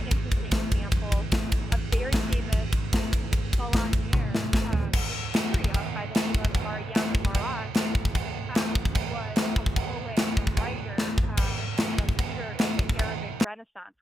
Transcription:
0.11 kick, ride
0.32 kick, ride
0.51 kick, snare, ride
0.72 kick, ride
0.92 kick, ride
1.12 kick, ride
1.32 kick, snare, ride
1.52 kick, ride
1.72 kick, ride
1.92 kick, ride
2.13 kick, snare, ride
2.32 kick, ride
2.52 kick, ride
2.73 kick, ride
2.93 kick, snare, ride
3.13 kick, ride
3.33 kick, ride
3.53 kick, ride
3.73 kick, snare, ride
3.93 kick, ride
4.13 kick, high tom
4.35 snare
4.53 kick, snare
4.73 floor tom
4.93 kick, crash, china
5.34 snare, china
5.54 kick
5.64 kick
5.74 kick, china
6.15 snare, china
6.35 kick
6.45 kick
6.54 kick, china
6.95 snare, china
7.15 kick
7.25 kick
7.34 kick, china
7.75 snare, china
7.95 kick
8.05 kick
8.15 kick, china
8.55 snare, china
8.75 kick
8.85 kick
8.95 kick, china
9.36 snare, china
9.56 kick
9.66 kick
9.76 kick, china
10.16 snare, china
10.37 kick
10.47 kick
10.57 kick, china
10.98 snare
11.18 kick
11.37 kick, crash, china
11.78 snare, china
11.98 kick
12.09 kick
12.19 kick, china
12.59 snare, china
12.79 kick
12.89 kick
12.99 kick, china
13.40 snare, china

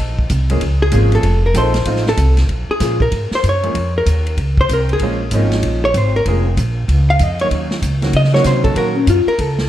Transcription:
Already playing: D#5
0.00 A#1
0.19 kick
0.30 C2, kick, hi-hat pedal, ride
0.50 F3 G#3 A#3 C#4 G#4, ride
0.61 C#2, kick, ride
0.82 G#4
0.92 G#1 F3 G#3 A#3 C#4 G#4, kick, hi-hat pedal, ride
1.12 A4, ride
1.23 F1, kick, ride
1.46 A#4
1.54 A#1 F3 A3 C4 D#4 A4 C5, kick, hi-hat pedal, ride
1.74 snare, ride
1.85 A1 F3 A3 C4 D#4 F4, kick, ride
1.96 snare
2.06 A4, snare
2.17 C2, kick, hi-hat pedal, ride
2.37 snare, ride
2.49 A#1, kick, ride
2.69 G#4, muted upright bass stroke
2.80 A#2 F3 G#3 A#3 C#4 G#4, kick, snare, hi-hat pedal, ride
3.00 A#4, kick
3.12 G#2, kick, ride
3.31 muted upright bass stroke, snare
3.35 C5
3.43 F#2, kick, hi-hat pedal, ride
3.49 C#5
3.63 F3 G#3 A#3 C#4 G#4, ride
3.74 F2, kick, ride
3.98 A#4
4.06 D#2, kick, hi-hat pedal, ride
4.27 ride
4.37 C#2, kick, ride
4.57 C5, kick
4.69 C2, kick, hi-hat pedal, ride
4.73 A#4
4.89 ride
4.93 G#4
4.99 A#1 F3 G#3 A#3 C#4 G#4, kick, ride
5.31 G#1 F3 G#3 A#3 C#4 D#4, kick, hi-hat pedal, ride
5.52 snare, ride
5.63 A#1, kick, ride
5.85 C#5
5.94 G#1 C5, kick, hi-hat pedal, ride
6.16 A#4
6.26 F1 F3 G#3 A#3 C#4 G#4, kick, ride
6.57 A#1, kick, hi-hat pedal, ride
6.88 C#2, kick, ride
7.10 F5
7.19 F2 D#5, kick, hi-hat pedal, ride
7.39 D#3 F#3 A#3 C#4 D#4 C#5, ride
7.51 D#2, kick, ride
7.71 snare
7.82 C#2, kick, hi-hat pedal, ride
8.02 D#3 F#3 A#3 C#4 F#4, snare, ride
8.13 C#3 D#5, kick, ride
8.24 snare
8.33 D#3 F#3 A#3 C#4 F#4 C#5, snare
8.44 C3 C5, kick, snare, hi-hat pedal, ride
8.64 A4, kick, ride
8.75 A#2 D#3 F#3 A#3 C#4 F#4 A#4, kick, ride
8.96 C#4
9.07 F#2 F4, kick, hi-hat pedal, ride
9.26 A#4, muted upright bass stroke
9.39 C#2 A4, kick, ride
9.58 snare

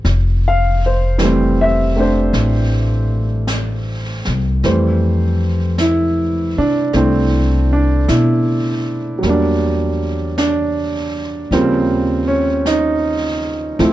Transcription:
0.05 F1, brush sweep, snare
0.48 F5
0.86 C5
1.18 E3 G3 A3, brush sweep, snare, hi-hat pedal
1.23 C4
1.61 E5
1.96 A3 C4 D4
2.00 C5
2.33 A1, brush sweep, snare
3.47 brush sweep, snare, hi-hat pedal
4.25 C2, snare
4.63 F2 E3 G3 A3 C5, brush sweep, snare
5.78 E4, brush sweep, snare, hi-hat pedal
6.58 C3 D4
6.93 C2 A3 C4 D4 E4, brush sweep, snare
7.73 D4
8.08 B2 E4, brush sweep, snare, hi-hat pedal
9.19 F#3 G3
9.23 E2 A#3, brush sweep, snare
9.29 D4
10.38 D4, brush sweep, snare, hi-hat pedal
11.51 D#2 C#3 F3 G3 A#3 C4, brush sweep, snare
12.28 C#4
12.66 D#4, brush sweep, snare, hi-hat pedal
13.79 D2 F3 A3 C4 E4, brush sweep, snare

